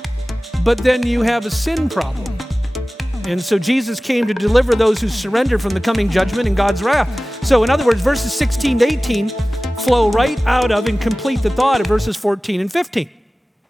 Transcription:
Already playing: D5
0.04 finger snap, kick, closed hi-hat, shekere
0.19 shekere
0.29 A1 A3, closed hi-hat, percussion blips
0.44 shekere
0.54 A1 C4, kick, shekere
0.68 shekere
0.78 C2 G3 A3 E4 A4, closed hi-hat
0.93 shekere
1.03 finger snap, kick, shekere
1.17 C4, mid tom, shekere
1.27 closed hi-hat
1.42 shekere
1.52 A3, kick, shekere
1.66 percussion blips, shekere
1.77 E2 C4, closed hi-hat
1.91 A3 E4 A4, shekere
2.01 G3, finger snap, kick, closed hi-hat, shekere
2.15 mid tom, shekere
2.26 A1, closed hi-hat, mid tom
2.40 C4, percussion blips, shekere
2.50 A1, kick, shekere
2.63 percussion blips, shekere
2.75 C2 A3 E4 A4, closed hi-hat
2.88 shekere
3.00 C4, finger snap, kick, shekere
3.13 mid tom, shekere
3.24 G3, closed hi-hat, percussion blips
3.38 shekere
4.23 cross-stick
4.37 cross-stick
4.47 A1 A3 E4, kick, shekere
4.61 shekere
4.70 C2 A3 C4 E4 A4 E5, closed hi-hat
4.86 shekere
4.96 G3, finger snap, kick, shekere
5.10 mid tom, shekere
5.20 A5, closed hi-hat
5.35 C4, shekere
5.46 kick, shekere
5.59 percussion blips, shekere
5.70 E2 A3, closed hi-hat
5.84 A3 E4 A4, shekere
5.95 C4, finger snap, kick, shekere
6.09 mid tom, shekere
6.19 A1 G3, closed hi-hat, mid tom
6.33 percussion blips, shekere
6.44 A1, kick, shekere
6.58 C4, shekere
6.68 C2 A3 E4 A4, closed hi-hat
6.82 shekere
6.93 A3, finger snap, kick, shekere
7.07 mid tom, shekere
7.18 C4, closed hi-hat, percussion blips
7.32 shekere
7.42 G3, kick, mid tom, shekere
7.55 shekere
7.67 E2 A3 E4 A4, closed hi-hat
7.81 C4, percussion blips, shekere
7.91 finger snap, kick, shekere
8.05 shekere
8.16 A1 A3, closed hi-hat, percussion blips
8.30 shekere
8.40 A1 C4, kick, shekere
8.54 shekere
8.65 C2 G3 A3 E4 A4, closed hi-hat
8.79 shekere
8.90 finger snap, kick, shekere
9.03 C4, mid tom, shekere
9.14 closed hi-hat
9.28 shekere
9.38 A3, kick, shekere
9.53 percussion blips, shekere
9.64 E2 C4, closed hi-hat
9.77 A3 E4 A4, shekere
9.88 G3, finger snap, kick, shekere
10.02 mid tom, shekere
10.13 A1, closed hi-hat, mid tom
10.26 C4, percussion blips, shekere
10.37 A1, kick, shekere
10.51 shekere
10.62 C2 A3 E4 A4, closed hi-hat
10.76 shekere
10.86 C4, finger snap, kick, shekere
11.00 mid tom, shekere
11.11 G3, closed hi-hat, percussion blips
11.24 shekere
11.36 kick, mid tom, shekere
11.49 C4, shekere
11.60 C4, closed hi-hat
11.74 percussion blips, shekere
11.85 E4, finger snap, kick, shekere
11.99 A2, shekere

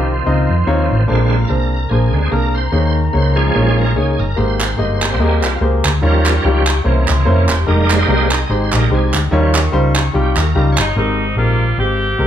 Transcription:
Already playing: C2 D#3 F3 C4 D#4 F4 G4 C5 D#5 F5 C6
0.26 C#2 C4 D#4 F4 D#5
0.49 F2
0.67 D#2 C4 D#4 F4 C#5
0.91 A1
1.08 A#1 A#2 D3 G#3 A#3 C4 D4 F4 G#4 C5 G#5 A#5
1.48 C2 A#3 D4 G#4 A#4 C5
1.89 A#1 A#3 D4 G#4 C5
2.13 D2 D3 G#3 C4
2.31 C2 A#3 D4 G#4 A#4
2.55 C5
2.72 D#2 D#3 A#3 D#4 G#4 C#5 D#5
3.13 C#2 A#3 D#4 G#4 C5 C#5
3.36 F3 G#3 C#4 G#4
3.55 A#1 A#3 D#4 G#4 C#5
3.78 A#4
3.96 C#2 A#3 D#4 G#4 C#5
4.19 G1 A#4
4.36 G#1 G#2 A#3 G4 G#4 C5 G5 A#5
4.61 clap
4.77 G1 A#3 G4 G#4 D#5
5.01 G3 A#3 C4, clap
5.19 D#2 A#3 G4 G#4 D#5
5.44 C2 F4, clap
5.61 C#2 A#3 G4 G#4 C5
5.85 D2, clap
6.01 D#2 D#3 F3 G3 C#4 D#4 F4 A#4 C#5 D#5 F5 G5 C#6
6.26 clap
6.43 C#2 G3 D#4 F4 G4
6.67 clap
6.84 C2 C3 E3 A#3 C#4 E4 C5 C#5 E5 A#5 C6
7.08 C#2, clap
7.25 F2 A#3 C#4 E4 C5
7.49 E1 G4, clap
7.66 F1 G3 G#3 A#3 D#4 G4 A#4 D#5 G5 G#5
7.90 C5, clap
8.08 C2 G#3 D#4 G4 A#4
8.31 D#5, clap
8.49 G#1 G#3 D#4 G4 C5
8.72 A#1 G3 G#3 A#3 D#4 A#4, clap
8.87 C2 G#3 D#4 G4 A#4 C5
8.94 G#4
9.14 D2, clap
9.31 D#2 D#3 F3 G3 C#4 D#4 F4 C#5 F5 C#6
9.55 clap
9.72 C#2 G3 D#4 F4 C5
9.96 clap
10.13 C2 G3 D#4 F4 G4
10.37 D#2 A#4, clap
10.55 C#2 G3 D#4 F4 G4 A#4
10.72 C#5
10.78 G1 D#4, clap
10.96 G#1 G#2 G3 G#3 C4 D#4 G4 A#4
11.36 A#1 G#3 A#3 C4 F4 G4 A#4
11.78 G#1 G#3 A#3 C4 G4 C5
12.18 C2 G#3 C4 G4 A#4

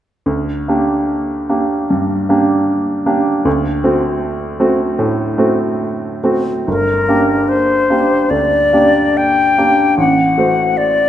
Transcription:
0.26 D2
0.68 A#3 D4 G4
1.49 A#3 D4 G4
1.90 G2
2.29 A#3 D4 G4
3.06 A#3 D4 G4
3.45 D2
3.84 A3 C4 F#4
4.60 A3 C4 F#4
4.99 A2
5.38 A3 C4 F#4
6.24 A3 C4 F#4
6.67 G1 A#4
7.09 A#3 D4 G4
7.49 C5
7.90 A#3 D4 G4
8.30 D2 D5
8.73 A#3 D4 G4
9.17 G5
9.58 A#3 D4 G4
9.98 A1 F#5
10.38 A3 F#4 C5
10.77 D5

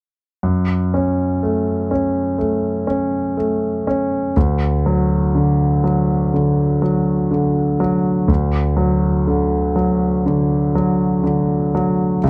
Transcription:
0.43 F#2
0.94 C#4
1.43 A3
1.91 C#4
2.38 A3
2.87 C#4
3.37 A3
3.87 C#4
4.36 D2
4.86 F#3
5.35 D3
5.84 F#3
6.34 D3
6.82 F#3
7.31 D3
7.80 F#3
8.28 D2
8.77 F#3
9.27 D3
9.76 F#3
10.26 D3
10.75 F#3
11.24 D3
11.75 F#3
12.23 C#2

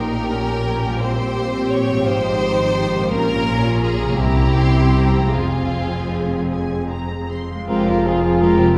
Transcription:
Already playing: A#1 A#2 A#3 C#4 D#4 G4 A#4 G5
0.31 C#4
0.67 C#4
0.85 A#2
0.89 G3
0.94 C4
0.99 E4 C5 G5
1.03 C4
1.72 C#5
1.91 G#2
1.95 F3
1.99 C4
2.04 G#1 D#4 F4 C5
2.08 G#2
2.95 A#2
3.00 A#3
3.04 C#4
3.08 A#2 G4 A#4
3.13 A#1 C#4 F4 A#5
3.84 G#4
4.02 C3
4.07 A#3
4.11 C#4
4.16 C2 C4 E4 G4
4.20 C2 A#5
4.59 C6
4.96 A#5
5.16 F3
5.21 G#3
5.25 C4
5.29 F4
5.34 F1 F2 C4 G#4 G#5
6.50 G#5
6.90 A#5
7.31 C6
7.50 F3
7.55 G#3
7.59 C4
7.64 F1 C4 F4
7.68 F2 G#3 C4 F4 G4 A#4
7.87 F3 C4 F4
8.04 G#3 C4 F4 G#4
8.22 F3 C4 F4
8.40 G#3 C4 F4 G4 A#4
8.57 C3 F3 C4 F4
8.62 G3
8.66 C4
8.71 E4

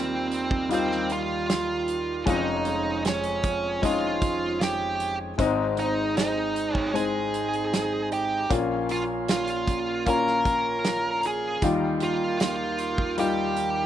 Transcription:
Already playing: D#2 D#3 G3 A#3 C4 D#4 F4 C5
0.32 closed hi-hat
0.51 kick
0.69 G3 D#4 F4, closed hi-hat
0.73 C4 C5
0.91 snare
1.10 F4 F5, closed hi-hat
1.50 snare, closed hi-hat
1.88 D#4, closed hi-hat
2.25 F1 F2 F3 G#3 C#4 D#4 F4, kick, closed hi-hat
2.30 D#5
2.65 G#3 C#4 F4, closed hi-hat
3.05 G#3 C#4 C#5, snare, closed hi-hat
3.24 closed hi-hat
3.43 kick, closed hi-hat
3.82 G#3 C#4 D#4 F4 F5, kick, closed hi-hat
4.22 F4, kick, closed hi-hat
4.61 G4 G5, snare, closed hi-hat
4.99 C#4, closed hi-hat
5.38 G#1 G#2 G#3 C4 D#4, kick, closed hi-hat
5.77 C4 D#4 G#4 D#5, closed hi-hat
6.16 C4 D#4 D#5, snare, closed hi-hat
6.56 closed hi-hat
6.75 C#5, kick
6.94 G#3 C4 D#4 G#4 G#5, closed hi-hat
7.34 closed hi-hat
7.54 closed hi-hat
7.74 snare, closed hi-hat
8.11 D#4 G4 G5, closed hi-hat
8.50 A#1 A#2 A#3 C#4 F4, kick, closed hi-hat
8.89 A#3 C#4 F4 F5, closed hi-hat
9.28 A#3 F4 F5, snare, closed hi-hat
9.48 closed hi-hat
9.68 kick, closed hi-hat
10.06 A#3 C#4 F4 A#4 A#5, kick, closed hi-hat
10.27 snare
10.45 F4, kick, closed hi-hat
10.85 snare, closed hi-hat
11.23 C#4 G#4, closed hi-hat
11.27 G#5
11.62 D#2 D#3 G3 D#4 F4 G4, kick, closed hi-hat
12.00 A#3 D#4 F4 F5, closed hi-hat
12.40 A#3 F4 F5, snare, closed hi-hat
12.79 closed hi-hat
12.98 kick
13.17 G3 D#4 F4 G4 G5, closed hi-hat
13.57 F4, closed hi-hat

